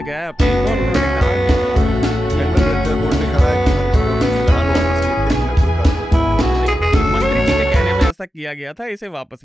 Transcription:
0.00 0.37 A5 medium
0.39 0.74 F#1 loud
0.39 4.17 C#3 medium
0.39 4.17 A3 medium
0.39 1.10 A3 medium
0.39 0.69 B3 loud
0.39 4.44 C#4 medium
0.39 1.11 C#4 medium
0.39 4.17 F#4 medium
0.39 1.11 F#4 medium
0.39 4.44 A4 medium
0.39 4.44 C#5 medium
0.39 4.44 F#5 medium
0.39 2.55 A5 medium
0.39 kick loud
0.39 snare loud
0.39 closed hi-hat loud
0.67 0.94 C4 loud
0.67 closed hi-hat medium
0.81 0.92 A1 medium
0.94 1.18 C#2 medium
0.94 1.20 C#4 loud
0.94 snare loud
0.94 closed hi-hat loud
1.21 1.56 F#2 medium
1.21 1.79 B3 medium
1.21 kick medium
1.21 closed hi-hat medium
1.49 kick medium
1.49 snare loud
1.49 closed hi-hat medium
1.74 1.88 F#1 loud
1.74 2.28 A3 medium
1.74 2.04 A3 medium
1.74 2.28 C#4 medium
1.74 2.28 F#4 medium
1.74 kick loud
1.74 closed hi-hat medium
1.91 2.25 A1 medium
2.03 2.60 A3 medium
2.03 snare medium
2.03 closed hi-hat medium
2.30 2.54 E1 medium
2.30 closed hi-hat medium
2.56 2.92 F#1 medium
2.56 3.27 A3 medium
2.56 3.27 C#4 medium
2.56 2.72 C#4 loud
2.56 3.28 F#4 medium
2.56 4.46 B5 medium
2.56 kick loud
2.56 snare loud
2.56 closed hi-hat medium
2.73 2.85 C#4 medium
2.85 3.36 A3 medium
2.85 closed hi-hat medium
2.99 3.10 A1 medium
3.11 3.35 C#2 medium
3.11 snare loud
3.11 closed hi-hat medium
3.39 3.62 F#2 medium
3.39 3.97 B3 medium
3.39 kick loud
3.39 closed hi-hat medium
3.66 3.89 F#1 loud
3.66 kick medium
3.66 snare loud
3.66 closed hi-hat medium
3.93 4.40 A1 medium
3.93 4.46 A3 medium
3.93 4.24 A3 medium
3.93 4.46 C#4 medium
3.93 4.47 F#4 medium
3.93 kick loud
3.93 closed hi-hat medium
4.21 4.53 B3 medium
4.21 snare medium
4.21 closed hi-hat medium
4.35 snare soft
4.47 5.06 E1 loud
4.47 6.62 E3 medium
4.47 5.35 G#3 medium
4.47 5.35 B3 medium
4.47 6.62 B3 medium
4.47 6.89 E4 medium
4.47 5.35 E4 medium
4.47 6.62 G#4 medium
4.47 6.91 G#4 medium
4.47 6.89 B4 medium
4.47 6.91 B4 medium
4.47 6.91 E5 medium
4.47 6.89 G#5 loud
4.47 6.91 G#5 medium
4.47 kick loud
4.47 closed hi-hat medium
4.51 5.31 C#4 loud
4.75 snare loud
4.75 closed hi-hat medium
5.02 closed hi-hat medium
5.17 5.28 G#1 medium
5.30 5.53 B1 medium
5.30 snare loud
5.30 closed hi-hat medium
5.57 5.92 E2 medium
5.57 kick loud
5.57 closed hi-hat medium
5.85 kick medium
5.85 snare loud
5.85 closed hi-hat medium
6.11 6.24 G#2 loud
6.11 6.64 G#3 medium
6.11 6.64 B3 medium
6.11 6.64 E4 medium
6.11 6.43 E4 medium
6.11 kick loud
6.11 closed hi-hat medium
6.26 6.40 G#1 medium
6.39 6.74 B1 loud
6.39 6.67 F#4 medium
6.39 snare loud
6.39 closed hi-hat medium
6.53 snare soft
6.66 6.73 G#4 loud
6.66 closed hi-hat medium
6.80 6.91 E1 medium
6.80 6.97 G#4 loud
6.92 7.28 F#1 medium
6.92 8.11 F#3 medium
6.92 7.63 A3 medium
6.92 7.63 C#4 medium
6.92 8.11 C#4 medium
6.92 7.63 F#4 medium
6.92 8.11 F#4 medium
6.92 8.11 A4 medium
6.92 7.24 A4 loud
6.92 8.11 C#5 medium
6.92 8.11 F#5 medium
6.92 8.11 A5 medium
6.92 kick loud
6.92 snare loud
6.92 closed hi-hat medium
7.20 7.75 C#5 loud
7.20 closed hi-hat medium
7.35 7.46 A1 medium
7.47 7.71 C#2 medium
7.47 snare loud
7.47 closed hi-hat loud
7.74 7.97 F#2 medium
7.74 8.05 B4 loud
7.74 kick loud
7.74 closed hi-hat medium
8.01 8.11 A4 medium
8.01 kick medium
8.01 snare loud
8.01 closed hi-hat medium

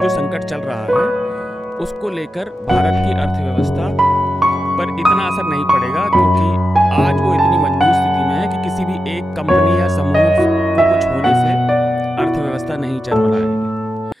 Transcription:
0.00 2.66 A2 soft
0.00 2.70 F#3 soft
0.00 0.89 C#5 medium
0.00 2.74 D#5 medium
0.88 2.70 B4 medium
0.88 2.66 B5 soft
0.93 2.68 C#6 soft
0.93 2.69 D#6 soft
0.99 2.71 F#6 soft
2.69 6.09 F#2 soft
2.69 4.00 F#5 medium
3.58 6.13 C#3 soft
3.99 4.42 B5 medium
4.42 5.06 C#6 medium
5.05 5.70 D#6 medium
5.69 6.13 C#6 medium
6.13 9.45 F#2 soft
6.13 6.76 B5 medium
6.76 7.38 G#5 medium
6.98 9.49 C#3 soft
7.39 7.80 A5 medium
7.81 9.05 F#5 medium
9.48 11.20 F#2 soft
9.48 10.14 C#5 medium
10.14 10.79 D#5 medium
10.38 11.21 E4 soft
10.38 11.21 F#4 soft
10.78 11.23 E5 medium
11.24 13.07 B2 soft
11.24 11.70 F#5 medium
11.69 13.10 D5 medium
12.18 13.07 E4 soft
12.18 13.07 F#4 soft
13.11 14.12 A2 soft
13.11 14.12 A4 medium

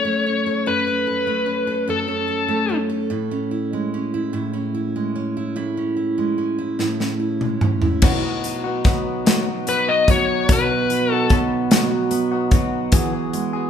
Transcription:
0.00 0.65 F#2 medium
0.00 0.26 C#4 soft
0.00 0.46 A4 medium
0.00 0.70 C#5 medium
0.05 1.27 A3 soft
0.26 0.87 C#4 soft
0.46 0.67 A4 soft
0.66 1.86 F#2 medium
0.66 1.07 A4 medium
0.66 1.90 B4 medium
0.87 1.46 C#4 soft
1.07 1.67 A4 soft
1.27 2.48 A3 soft
1.46 2.07 C#4 soft
1.67 1.88 A4 medium
1.88 3.10 F#2 medium
1.88 2.28 A4 medium
1.88 2.77 A4 medium
2.08 2.69 C#4 soft
2.28 2.89 A4 medium
2.48 3.31 A3 soft
2.69 3.11 C#4 soft
2.90 3.76 A4 medium
3.10 4.32 A2 medium
3.10 3.50 E4 soft
3.31 3.93 C#4 soft
3.51 4.13 E4 soft
3.73 4.95 G#3 soft
3.94 4.52 C#4 soft
4.14 4.32 E4 medium
4.33 5.55 A2 medium
4.33 4.73 E4 soft
4.53 5.14 C#4 soft
4.75 5.36 E4 medium
4.96 6.17 G#3 soft
5.16 5.76 C#4 soft
5.37 5.55 E4 soft
5.56 6.78 A2 medium
5.56 5.95 E4 medium
5.77 6.37 C#4 soft
5.97 6.57 E4 soft
6.18 7.40 G#3 soft
6.38 6.99 C#4 soft
6.58 6.78 E4 soft
6.79 8.02 A2 medium
6.79 7.19 E4 medium
6.79 snare soft
7.00 7.61 C#4 soft
7.00 snare soft
7.20 7.81 E4 soft
7.41 8.11 G#3 soft
7.41 mid tom medium
7.61 8.11 C#4 soft
7.61 mid tom medium
7.82 8.11 E4 soft
7.82 floor tom medium
8.02 8.23 B2 medium
8.02 10.47 B2 medium
8.02 8.23 F#3 medium
8.02 8.24 B3 medium
8.02 8.23 D#4 medium
8.02 8.22 F#4 medium
8.02 kick loud
8.02 crash medium
8.23 8.66 B3 soft
8.23 8.65 D#4 soft
8.23 8.63 F#4 medium
8.44 9.27 F#3 soft
8.44 closed hi-hat soft
8.64 8.84 B3 soft
8.64 8.85 D#4 soft
8.64 8.85 F#4 medium
8.84 9.25 F#3 medium
8.84 9.67 B3 medium
8.84 9.26 B3 medium
8.84 9.26 D#4 medium
8.84 9.27 F#4 medium
8.84 kick medium
8.84 snare soft
8.84 closed hi-hat soft
9.26 9.47 B2 medium
9.26 9.47 F#3 medium
9.26 10.08 F#3 medium
9.26 9.47 B3 medium
9.26 9.47 D#4 medium
9.26 9.46 F#4 loud
9.26 snare loud
9.26 closed hi-hat medium
9.47 9.89 B3 soft
9.47 9.88 D#4 medium
9.47 9.86 F#4 soft
9.67 11.30 B3 medium
9.67 9.89 B4 medium
9.67 closed hi-hat medium
9.87 10.08 B3 soft
9.87 10.09 D#4 soft
9.87 10.08 F#4 soft
9.87 10.09 D#5 medium
10.08 10.48 F#3 medium
10.08 10.89 F#3 medium
10.08 10.49 B3 medium
10.08 10.50 D#4 medium
10.08 10.50 F#4 medium
10.08 10.51 C#5 medium
10.08 kick medium
10.08 closed hi-hat medium
10.49 12.92 B2 medium
10.49 10.69 B2 medium
10.49 10.70 F#3 medium
10.49 10.70 B3 medium
10.49 10.70 D#4 medium
10.49 10.68 F#4 medium
10.49 11.13 B4 medium
10.49 kick loud
10.49 closed hi-hat medium
10.69 11.11 B3 soft
10.69 11.10 D#4 soft
10.69 11.09 F#4 medium
10.90 11.70 F#3 soft
10.90 closed hi-hat soft
11.10 11.30 B3 soft
11.10 11.31 D#4 medium
11.10 11.30 F#4 medium
11.10 11.38 A4 medium
11.30 11.70 F#3 medium
11.30 12.11 B3 medium
11.30 11.70 B3 medium
11.30 11.71 D#4 medium
11.30 11.71 F#4 medium
11.30 kick medium
11.30 closed hi-hat soft
11.71 11.91 B2 medium
11.71 12.51 F#3 medium
11.71 11.91 F#3 medium
11.71 11.91 B3 medium
11.71 11.91 D#4 medium
11.71 11.90 F#4 loud
11.71 snare loud
11.71 closed hi-hat medium
11.91 12.33 B3 soft
11.91 12.32 D#4 medium
11.91 12.30 F#4 medium
12.11 13.70 B3 medium
12.11 closed hi-hat medium
12.32 12.51 B3 soft
12.32 12.52 D#4 medium
12.32 12.52 F#4 medium
12.51 12.92 F#3 medium
12.51 13.33 F#3 medium
12.51 12.92 B3 medium
12.51 12.93 D#4 medium
12.51 12.93 F#4 medium
12.51 kick medium
12.51 closed hi-hat soft
12.92 13.13 E3 medium
12.92 13.70 E3 medium
12.92 13.13 B3 medium
12.92 13.14 F#4 medium
12.92 13.12 G#4 loud
12.92 kick loud
12.92 closed hi-hat medium
13.13 13.55 B3 soft
13.13 13.54 F#4 medium
13.13 13.52 G#4 medium
13.33 13.70 G#3 medium
13.33 closed hi-hat soft
13.53 13.70 B3 soft
13.53 13.70 F#4 medium
13.53 13.70 G#4 medium

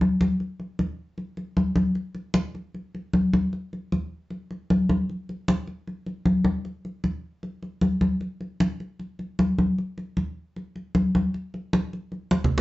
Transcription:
0.01 high conga medium
0.21 high conga medium
0.40 high conga soft
0.60 high conga soft
0.79 high conga medium
1.18 high conga soft
1.37 high conga soft
1.57 high conga medium
1.76 high conga medium
1.95 high conga soft
2.15 high conga soft
2.34 high conga medium
2.55 high conga soft
2.74 high conga soft
2.95 high conga soft
3.13 high conga medium
3.33 high conga medium
3.53 high conga soft
3.73 high conga soft
3.92 high conga medium
4.30 high conga soft
4.51 high conga soft
4.70 high conga medium
4.89 high conga medium
5.10 high conga soft
5.29 high conga soft
5.48 high conga medium
5.67 high conga soft
5.87 high conga soft
6.06 high conga soft
6.26 high conga medium
6.45 high conga medium
6.65 high conga soft
6.85 high conga soft
7.04 high conga medium
7.43 high conga soft
7.63 high conga soft
7.81 high conga medium
8.01 high conga medium
8.21 high conga soft
8.41 high conga soft
8.60 high conga medium
8.80 high conga soft
8.99 high conga soft
9.19 high conga soft
9.39 high conga medium
9.59 high conga medium
9.78 high conga soft
9.98 high conga soft
10.17 high conga medium
10.56 high conga soft
10.76 high conga soft
10.95 high conga medium
11.15 high conga medium
11.34 high conga soft
11.54 high conga soft
11.73 high conga medium
11.93 high conga soft
12.12 high conga soft
12.31 high conga medium
12.44 low conga medium

